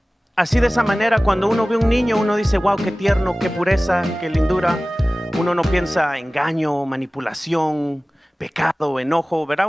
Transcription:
0.52 0.94 D#2 medium
0.52 0.68 D#5 medium
0.52 kick medium
0.70 1.03 D#5 medium
0.87 1.00 G3 medium
0.87 1.01 A#3 soft
0.87 1.01 D#4 medium
0.87 snare medium
1.02 1.16 C5 medium
1.17 1.59 A#1 medium
1.17 1.25 D5 medium
1.17 kick medium
1.33 1.66 C5 medium
1.50 1.64 G3 medium
1.50 1.65 A#3 medium
1.50 1.65 D#4 medium
1.50 snare medium
1.65 1.81 A#4 medium
1.81 2.23 G#1 medium
1.81 1.98 G#4 medium
1.81 kick medium
1.98 2.14 A#4 medium
1.98 snare soft
2.15 2.28 G#3 medium
2.15 2.29 C4 medium
2.15 2.29 D#4 medium
2.15 2.75 G#4 medium
2.15 snare medium
2.45 2.86 G#1 medium
2.45 kick medium
2.78 2.92 G#3 medium
2.78 2.92 C4 soft
2.78 2.93 D#4 medium
2.78 snare medium
3.06 3.49 A#1 medium
3.06 3.22 F5 loud
3.06 kick medium
3.24 3.57 F5 medium
3.41 3.55 A#3 medium
3.41 3.55 D4 soft
3.41 3.56 F4 medium
3.41 snare medium
3.55 3.62 C5 medium
3.69 4.12 F2 medium
3.69 3.86 D5 medium
3.69 kick medium
3.86 4.04 D#5 medium
4.03 4.18 A#3 medium
4.03 4.18 D4 medium
4.03 4.18 F4 medium
4.03 4.32 F5 medium
4.03 snare medium
4.32 4.76 D#2 medium
4.32 5.28 D#5 loud
4.32 kick medium
4.51 snare soft
4.68 4.82 A#3 medium
4.68 4.83 D#4 soft
4.68 4.83 G4 medium
4.68 snare medium
4.99 5.42 A#1 medium
4.99 kick medium
5.34 5.48 A#3 medium
5.34 5.48 D#4 medium
5.34 5.48 G4 medium
5.34 snare medium
5.64 5.96 D#2 medium
5.64 5.96 A#3 medium
5.64 5.96 D#4 medium
5.64 5.96 G4 medium
5.64 5.96 D#5 medium
5.64 kick medium
5.64 snare medium
5.64 clap medium

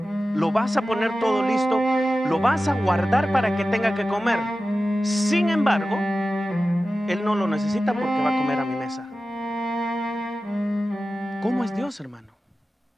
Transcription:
0.05 0.81 G#3 medium
0.82 1.21 A#3 medium
1.22 2.35 C4 medium
2.35 3.44 G2 medium
2.35 4.21 G3 medium
4.24 4.63 A#3 medium
4.63 5.74 G#3 medium
5.77 6.50 G3 medium
6.50 6.87 F3 medium
6.85 7.98 G#3 medium
8.00 8.75 C4 medium
9.13 10.39 A#3 medium
10.45 10.91 G#3 medium
10.92 11.89 G3 medium

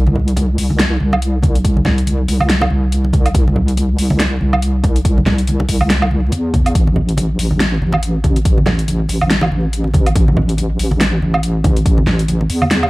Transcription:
0.00 0.57 C2 loud
0.07 muted conga soft
0.07 high conga medium
0.15 low conga medium
0.28 closed hi-hat medium
0.36 closed hi-hat medium
0.36 muted conga medium
0.36 high conga medium
0.58 0.99 C2 loud
0.58 open hi-hat medium
0.70 high conga medium
0.80 snare loud
0.80 closed hi-hat medium
0.80 muted conga medium
1.00 2.27 C2 loud
1.00 high conga medium
1.13 muted conga medium
1.13 low woodblock medium
1.22 closed hi-hat medium
1.43 kick loud
1.43 closed hi-hat medium
1.43 high conga medium
1.55 closed hi-hat soft
1.55 muted conga soft
1.64 kick loud
1.64 closed hi-hat medium
1.77 high conga medium
1.85 snare medium
1.85 muted conga medium
1.85 low conga medium
1.98 closed hi-hat medium
2.07 closed hi-hat medium
2.07 high conga medium
2.28 2.69 C2 medium
2.28 open hi-hat medium
2.28 muted conga medium
2.40 high conga medium
2.40 low woodblock medium
2.50 snare loud
2.50 closed hi-hat medium
2.62 muted conga medium
2.62 low woodblock medium
2.70 3.33 C2 loud
2.70 high conga medium
2.92 closed hi-hat medium
3.05 muted conga medium
3.13 kick loud
3.13 closed hi-hat soft
3.13 high conga medium
3.26 closed hi-hat soft
3.26 low woodblock medium
3.34 3.97 C2 loud
3.34 kick loud
3.34 closed hi-hat medium
3.34 muted conga medium
3.47 high conga medium
3.56 low conga medium
3.68 closed hi-hat soft
3.77 closed hi-hat medium
3.77 muted conga medium
3.77 high conga medium
3.98 4.40 C2 loud
3.98 open hi-hat loud
4.10 muted conga medium
4.10 high conga medium
4.20 snare loud
4.20 closed hi-hat medium
4.41 5.67 C2 medium
4.41 high conga medium
4.53 muted conga medium
4.53 low woodblock medium
4.62 closed hi-hat medium
4.84 kick loud
4.84 closed hi-hat medium
4.84 muted conga medium
4.84 high conga medium
4.96 closed hi-hat medium
5.05 kick loud
5.05 closed hi-hat medium
5.18 high conga medium
5.26 snare medium
5.26 muted conga medium
5.26 low conga loud
5.38 closed hi-hat medium
5.47 closed hi-hat medium
5.47 high conga medium
5.60 muted conga medium
5.69 6.31 C2 medium
5.69 kick medium
5.69 open hi-hat loud
5.81 high conga medium
5.81 low woodblock medium
5.90 snare loud
5.90 closed hi-hat medium
6.02 muted conga medium
6.02 low woodblock medium
6.11 high conga medium
6.32 6.74 E2 loud
6.32 closed hi-hat medium
6.32 muted conga medium
6.54 kick loud
6.54 closed hi-hat medium
6.54 high conga loud
6.66 closed hi-hat medium
6.66 low woodblock soft
6.75 7.37 A1 loud
6.75 kick loud
6.75 closed hi-hat medium
6.87 muted conga soft
6.87 high conga medium
6.96 low conga loud
7.09 closed hi-hat medium
7.17 closed hi-hat medium
7.17 muted conga medium
7.17 high conga medium
7.39 7.80 A1 loud
7.39 open hi-hat loud
7.51 high conga medium
7.60 snare loud
7.60 closed hi-hat medium
7.60 muted conga soft
7.81 9.08 A1 medium
7.81 high conga medium
7.93 muted conga medium
7.93 low woodblock medium
8.03 closed hi-hat medium
8.24 kick loud
8.24 closed hi-hat medium
8.24 high conga loud
8.36 closed hi-hat medium
8.36 muted conga medium
8.45 kick loud
8.45 closed hi-hat medium
8.58 high conga medium
8.66 snare medium
8.66 muted conga medium
8.66 low conga loud
8.79 closed hi-hat medium
8.88 closed hi-hat medium
8.88 high conga medium
9.09 9.50 A1 loud
9.09 open hi-hat medium
9.09 muted conga medium
9.21 high conga medium
9.21 low woodblock medium
9.30 snare loud
9.30 closed hi-hat medium
9.41 muted conga medium
9.41 low woodblock medium
9.52 10.14 A1 medium
9.52 high conga medium
9.73 closed hi-hat medium
9.84 muted conga medium
9.94 kick loud
9.94 closed hi-hat medium
9.94 high conga loud
10.06 closed hi-hat medium
10.06 low woodblock soft
10.15 10.78 A1 loud
10.15 kick loud
10.15 closed hi-hat medium
10.15 muted conga medium
10.28 high conga loud
10.37 low conga loud
10.49 closed hi-hat medium
10.57 closed hi-hat medium
10.57 muted conga soft
10.57 high conga medium
10.79 11.20 A1 medium
10.79 open hi-hat medium
10.91 muted conga medium
10.91 high conga medium
11.01 snare loud
11.01 closed hi-hat medium
11.22 12.48 A1 medium
11.22 high conga medium
11.34 muted conga soft
11.34 low woodblock medium
11.43 closed hi-hat medium
11.64 kick loud
11.64 closed hi-hat medium
11.64 muted conga medium
11.64 high conga loud
11.77 closed hi-hat medium
11.86 kick loud
11.86 closed hi-hat medium
11.98 high conga medium
12.07 snare medium
12.07 muted conga medium
12.07 low conga medium
12.19 closed hi-hat medium
12.28 closed hi-hat medium
12.28 high conga medium
12.41 muted conga medium
12.50 12.90 E2 medium
12.50 open hi-hat medium
12.62 high conga medium
12.62 low woodblock medium
12.71 snare loud
12.71 closed hi-hat medium
12.83 muted conga soft
12.83 low woodblock medium

